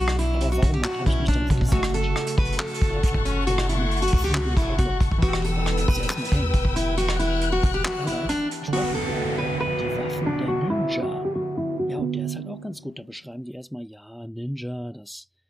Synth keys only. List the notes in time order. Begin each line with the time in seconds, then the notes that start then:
Already playing: B2 F#3 D4
1.04 B2 F#3
1.09 C#4
1.69 C#3
1.74 A3
1.79 F#4
5.18 E3
5.23 B3
5.28 G4
8.68 D3
8.73 B3
8.78 F#4
11.98 D3 B3
12.04 F#4